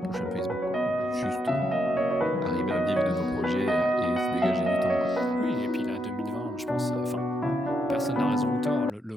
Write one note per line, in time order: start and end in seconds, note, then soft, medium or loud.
0.02 0.75 F#3 soft
0.14 0.35 A#3 soft
0.14 0.27 B4 soft
0.25 0.47 C#4 soft
0.25 0.39 A#4 soft
0.38 0.59 F#4 soft
0.38 0.51 C#5 soft
0.50 0.71 C#4 soft
0.50 0.63 B4 medium
0.62 0.76 F#4 soft
0.62 0.76 C#5 medium
0.74 0.85 B3 soft
0.74 1.24 D#5 medium
0.87 1.07 B3 soft
0.99 1.20 F#4 soft
1.12 1.32 B3 soft
1.23 1.44 F#4 soft
1.23 1.49 F#5 medium
1.35 1.49 B3 soft
1.47 2.21 C#3 soft
1.47 1.73 E5 medium
1.61 1.81 F#3 soft
1.71 1.93 A#3 soft
1.71 1.97 D#5 medium
1.86 2.06 F#4 soft
1.97 2.18 A#3 soft
1.97 2.09 C#5 medium
2.10 2.23 F#4 soft
2.10 2.23 C#5 medium
2.21 2.96 D#3 soft
2.21 2.71 B4 medium
2.34 2.54 F#3 soft
2.46 2.67 B3 soft
2.60 2.79 F#4 soft
2.71 2.92 B3 soft
2.71 2.96 D#5 medium
2.85 3.05 F#4 soft
2.96 3.67 D#3 soft
2.96 3.45 C#5 medium
3.09 3.28 F#3 soft
3.21 3.40 B3 soft
3.33 3.52 F#4 soft
3.44 3.64 B3 soft
3.44 3.68 B4 medium
3.58 3.69 F#4 soft
3.68 3.80 B3 medium
3.68 4.17 D#5 medium
3.81 4.01 B3 soft
3.93 4.13 F#4 soft
4.04 4.24 B3 soft
4.16 4.37 F#4 soft
4.16 4.42 F#5 medium
4.29 4.42 B3 soft
4.42 5.16 F#3 medium
4.42 4.67 E5 medium
4.55 4.74 A#3 soft
4.66 4.87 C#4 soft
4.66 4.91 D#5 medium
4.79 4.99 F#4 soft
4.90 5.12 C#4 soft
4.90 5.16 C#5 medium
5.04 5.17 F#4 soft
5.16 5.29 B3 soft
5.16 6.45 B4 medium
5.30 5.51 B3 soft
5.43 5.64 D#4 soft
5.56 5.77 F#4 soft
5.69 5.89 D#4 soft
5.81 6.02 F#4 soft
5.95 6.05 B3 soft
6.07 6.28 B3 soft
6.19 6.40 D#4 soft
6.32 6.53 F#4 soft
6.45 6.66 D#4 soft
6.59 6.71 F#4 soft
6.68 6.94 B2 soft
6.68 7.18 D4 medium
6.95 7.16 F#4 soft
6.95 7.40 B4 soft
6.95 7.40 D5 soft
7.17 7.43 F#4 medium
7.42 7.67 C#3 soft
7.42 7.67 E4 medium
7.66 7.92 D4 medium
7.66 8.12 F#4 soft
7.66 8.13 A#4 soft
7.66 8.13 F#5 soft
7.90 8.02 C#4 medium
8.04 8.16 C#4 medium
8.16 8.41 D3 soft
8.16 8.65 B3 medium
8.42 8.90 F#4 soft
8.42 8.90 B4 soft
8.42 8.90 F#5 soft
8.65 8.90 D4 medium